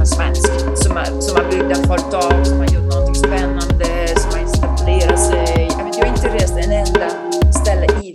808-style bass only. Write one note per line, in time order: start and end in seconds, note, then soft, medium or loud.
0.00 2.19 C#2 loud
2.30 2.75 C#2 medium
2.77 2.99 F2 medium
3.00 3.69 G#1 loud
3.70 4.15 F1 loud
4.17 4.62 F1 medium
4.63 4.85 C2 medium
4.86 5.78 C2 medium
6.02 6.47 F1 loud
6.48 6.95 G#1 loud
7.41 8.02 C#2 loud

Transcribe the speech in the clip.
en svensk. Som har, som har byggt en företag, som har gjort någonting spännande, som har etablerat sig. Du har inte rest en enda ställe i